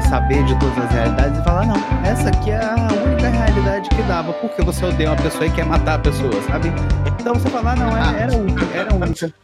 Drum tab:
CC |----------------|--------x--x----|x---------------|----------------|
HH |x-xx--xxxxxx--xx|x-xx--xx--------|--xx--xxxxxx--xx|xxxx--xxx-xx--xx|
CP |----x-------x---|----x-----------|----x-------x---|----x-------x---|
SD |----o-------o---|----o---o--o----|----o-------o---|----o-------o---|
BD |o-------o-o-----|o-------o--o----|o-------o-o-----|o-------o-o---o-|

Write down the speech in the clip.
saber de todas as realidades e falar, não, essa aqui é a única realidade que dava, porque você odeia uma pessoa e quer matar a pessoa, sabe? Então você fala, ah, não, é- era a última, era a única.